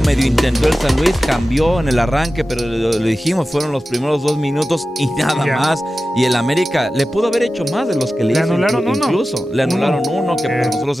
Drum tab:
RD |x---x---x---x---|----------------|----------------|----------------|
HH |xxx-x-xxxxx-xxxx|----------------|----------------|----------------|
TB |--x---x--xx--xx-|--x---x---x--xx-|--x---x--xx--xx-|--x---x---x--xx-|
SD |----o-oooooooooo|----------------|----------------|----------------|
BD |o---------o--o--|----------------|----------------|----------------|

RD |----------------|----------------|----------------|----------------|
HH |----------------|----------------|----------------|----------------|
TB |--x---x--xx--xx-|--x---x---x--xx-|--x---x--xx--xx-|--x---x---x--xx-|
SD |----------------|----------------|----------------|----------------|
BD |----------------|----------------|----------------|----------------|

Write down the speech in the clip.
medio intentó el San Luis, cambió en el arranque, pero lo, lo dijimos, fueron los primeros dos minutos y nada Ya. más. Y el América le pudo haber hecho más de los que le, Le hizo anularon inclu- uno. incluso. Le Uno. anularon uno, que Eh, para nosotros